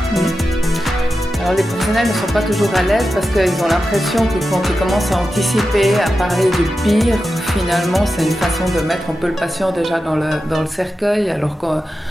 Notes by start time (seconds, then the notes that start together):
Already playing: F#3 B3 E4 F#4 B4 E5
0.04 shaker
0.16 E3 B3 E4 F#4 B4 C#5, open hi-hat, shaker
0.27 shaker
0.39 E2 B3 E4 F#4 B4, kick, closed hi-hat, shaker
0.51 shaker
0.63 E3 B3 E4 F#4 A4 B4, open hi-hat, shaker
0.75 shaker
0.86 G1 B3 E4 F#4 B4, kick, clap, closed hi-hat, shaker
0.98 shaker
1.10 G#1 B3 E4 F#4 B4, open hi-hat, shaker
1.22 shaker
1.34 A1 E3 A3 C#4 E4 A4 C#5, kick, closed hi-hat, shaker
1.46 shaker
1.57 A2 A3 C#4 E4 A4, open hi-hat, shaker
1.69 A4, shaker
1.81 A1 A3 C#4 E4 A4 C#5, kick, clap, closed hi-hat, shaker
1.93 shaker
2.05 A2 A3 C#4 E4 F#4 E5, open hi-hat, shaker
2.17 clap, shaker
2.28 A1 A3 C#4 E4 A4, kick, closed hi-hat, shaker
2.41 shaker
2.52 A2 A3 C#4 E4 A4 E5, open hi-hat, shaker
2.64 shaker
2.75 C2 A3 C#4 E4 A4, kick, clap, closed hi-hat, shaker
2.88 shaker
2.99 C#2 A3 C#4 E4 F#4, open hi-hat, shaker
3.11 shaker
3.23 D2 F#3 A3 D4 F#4 A4 D5, kick, closed hi-hat, shaker
3.35 shaker
3.46 D3 A3 D4 F#4 A4, open hi-hat, shaker
3.58 F#5, shaker
3.70 D2 A3 D4 F#4 A4 E5, kick, clap, closed hi-hat, shaker
3.82 shaker
3.94 D3 A3 D4 F#4 A4 D5, open hi-hat, shaker
4.06 clap, shaker
4.17 D2 A3 D4 F#4 A4, kick, closed hi-hat, shaker
4.30 shaker
4.41 D3 A3 D4 F#4 A4 C#5, open hi-hat, shaker
4.53 shaker
4.65 A#1 A3 D4 F#4 A4, kick, clap, closed hi-hat, shaker
4.77 shaker
4.88 B1 B3 D4 F#4 B4, open hi-hat, shaker
5.00 shaker
5.12 D5, kick, closed hi-hat, shaker
5.24 shaker
5.35 B2 B3 D4 F#4 B4, open hi-hat, shaker
5.47 B4, shaker
5.59 B1 B3 D4 F#4 B4, kick, clap, closed hi-hat, shaker
5.71 shaker
5.83 B2 B3 D4 F#4 B4 C#5, open hi-hat, shaker
5.94 clap, shaker
6.06 B1 B3 D4 F#4 G#4, kick, closed hi-hat, shaker
6.18 shaker
6.30 B2 B3 D4 F#4 B4, open hi-hat, shaker
6.41 shaker
6.53 D2 B3 D4 F#4 B4, kick, clap, closed hi-hat, shaker
6.65 shaker
6.77 D#2 B3 D4 F#4 B4, open hi-hat, shaker
6.89 shaker
7.01 E2 B3 E4 F#4 B4, kick, closed hi-hat, shaker
7.13 shaker
7.24 E3 B3 E4 F#4 B4, open hi-hat, shaker
7.36 A4, shaker
7.48 E2 B3 E4 F#4 B4, kick, clap, closed hi-hat, shaker
7.60 shaker
7.71 E3 B3 E4 F#4 B4 C#5, open hi-hat, shaker
7.83 shaker
7.95 E2 B3 E4 F#4 B4, kick, closed hi-hat, shaker
8.07 shaker
8.19 E3 B3 E4 F#4 A4 B4, clap, open hi-hat, shaker
8.30 shaker
8.42 G1 B3 E4 F#4 B4, kick, clap, closed hi-hat, shaker
8.54 shaker
8.66 G#1 B3 E4 F#4 B4, open hi-hat, shaker
8.78 shaker
8.89 C#4 E4 A4 E5
9.37 C#5
9.84 B4
10.31 C#5
10.55 D5